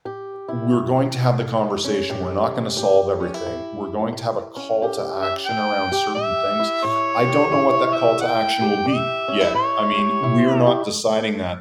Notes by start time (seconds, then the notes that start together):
0.05 A2 G4
0.48 E4
0.74 A2
1.42 A2
1.84 C#4
2.10 A2 G4
2.77 A2 G4
3.20 C#4
3.34 E4
3.47 A2
4.13 A2
4.56 C#4
4.82 A2 G4
5.23 E5
5.46 A2 G5
5.92 G4
6.15 A2 E5
6.59 E4
6.84 A2 C#5
7.27 G4
7.51 A2 E4
7.93 G4 E5
8.19 A2 G5
8.62 G4
8.86 A2 E5
9.28 C#4
9.41 E4
9.54 A2 C#5
9.98 G4
10.23 A2 E4
10.67 G4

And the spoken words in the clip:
we're going to have the conversation. We're not going to solve everything. We're going to have a call to action around certain things. I don't know what that call to action will be yet. I mean, we're not deciding that.